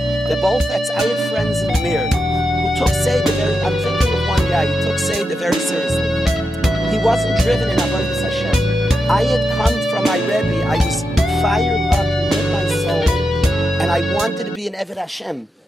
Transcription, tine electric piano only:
Already playing: B2 A3 D4 D5
0.97 B2 A3 C#4 D5
1.06 D4
2.11 E3 D4 F#4 G4
3.24 E3 D4 F#4 G4
4.37 F#3 C#4 E4 A4
5.49 F#3 C#4 E4 A4
6.63 A2 G3 C#4 F#4 B4
6.71 D4
7.76 A2 G3 D4 F#4 B4
8.90 B2 A3 D4 D5
10.03 B2 A3 C#4 A4
10.12 D4
11.16 E3 D4 F#4 G4
12.29 E3 D4 F#4 A4
13.43 F#3 C#4 E4 G4
13.52 A4

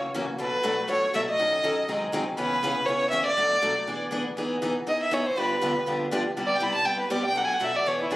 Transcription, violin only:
0.41 B4
0.91 C#5
1.15 E5
1.29 D#5
2.38 B4
2.86 C#5
3.11 E5
3.26 D5
4.88 D#5
5.03 E5
5.13 C#5
5.26 C5
5.39 B4
6.47 D5
6.56 G5
6.63 B5
6.75 A5
6.85 G5
7.00 B4
7.11 D5
7.25 G5
7.37 F#5
7.45 G#5
7.53 F#5
7.63 E5
7.76 D5
7.87 C#5
8.03 E4
8.12 G#4

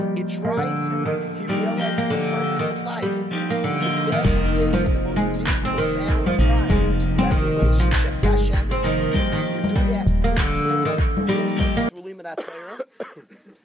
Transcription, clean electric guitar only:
Already playing: F3 A#3 G4 D#5
1.48 F3 A#3 D#4 G4
1.77 F3 A#3 G4 D#5
3.31 F3 A#3 D#4 G4
3.80 F3 A#3 A#4 D#5
4.23 C3 F3 A#3 D#4
6.38 C3 F3 A#3 D#4
6.68 C3 F3 A#3 D#4
8.82 C3 F3 A#3 D#4
9.11 F3 A#3 D#5
9.15 G4
11.27 F3 A#3 D#4 G4
11.56 F3 A#3 G4 D#5

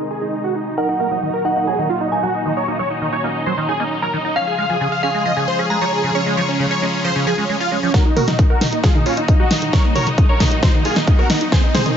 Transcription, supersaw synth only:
0.11 G#4
0.22 D#4
0.33 D#4
0.44 F#4
0.55 D#4
0.66 D#4
0.77 A#4
0.89 D#4
1.00 A#4
1.11 D#4
1.22 D#4
1.33 A#4
1.45 D#4
1.56 D#4
1.67 G#4
1.78 D#4
1.90 F4
2.01 D#4
2.12 D#4
2.23 F#4
2.34 D#4
2.46 D#4
2.57 C#5
2.68 D#4
2.79 C#5
2.90 D#4
3.01 D#4
3.12 C#5
3.24 D#4
3.35 D#4
3.46 C5
3.57 D#4
3.69 G#4
3.80 D#4
3.91 D#4
4.02 A#4
4.13 D#4
4.25 D#4
4.36 F5
4.47 G#4
4.58 F5
4.69 G#4
4.81 G#4
4.92 F5
5.03 G#4
5.14 G#4
5.25 D#5
5.36 G#4
5.48 C5
5.59 G#4
5.70 G#4
5.81 C#5
5.93 G#4
6.04 G#4
6.15 C#5
6.26 C#4
6.37 C#5
6.48 C#4
6.60 C#4
6.71 C#5
6.82 C#4
6.93 C#4
7.05 C5
7.16 C#4
7.27 G#4
7.38 C#4
7.49 C#4
7.60 F4
7.71 C#4
7.83 C#4
7.94 F#4 A#4
8.05 D#4
8.16 F#4 A#4
8.27 D#4
8.39 D#4
8.50 F#4 A#4
8.61 D#4
8.72 D#4
8.84 F4 G#4
8.95 D#4
9.06 C#4 F4
9.17 D#4
9.28 D#4
9.40 D#4 F#4
9.51 D#4
9.62 D#4
9.73 A#4 C#5
9.84 D#4
9.95 A#4 C#5
10.07 D#4
10.18 D#4
10.29 A#4 C#5
10.40 D#4
10.52 D#4
10.63 D#4 C5
10.74 D#4
10.85 F4 G#4
10.96 D#4
11.07 D#4
11.19 F#4 A#4
11.30 D#4
11.41 D#4
11.52 G#4 C5
11.63 D#4
11.74 G#4 C5
11.86 D#4

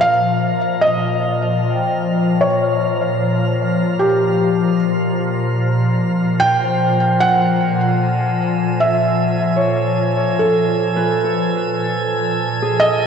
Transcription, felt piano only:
0.01 F5
0.81 D#5
2.41 C#5
3.99 G4
6.40 G5
7.21 F#5
8.80 E5
10.39 A4
12.80 D#5

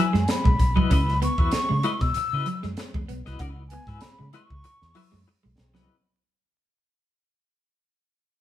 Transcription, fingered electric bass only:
0.14 F#2
0.46 B1
0.60 B1
0.77 C2
0.91 C#2
1.39 E2
1.54 muted fingered electric bass stroke
1.71 C#3
2.01 B2
2.17 muted fingered electric bass stroke
2.33 C#3
2.64 F#2
2.95 E2
3.10 B1
3.27 C2
3.40 C#2
3.87 G#2
4.04 muted fingered electric bass stroke
4.20 C#3
4.51 C#2
4.82 E2
5.13 F#2
5.45 B1
5.59 B1
5.76 C2

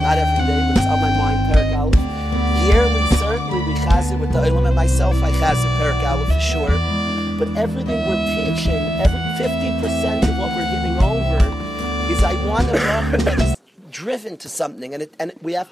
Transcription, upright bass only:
Already playing: D#2
0.76 G1
1.93 D2
3.11 D2
4.30 C2
5.49 B1
6.28 D2
6.68 E2
7.87 D2
8.65 D2
9.05 E2
10.22 D2
11.00 C2
11.40 D2
12.59 D2
13.38 C2

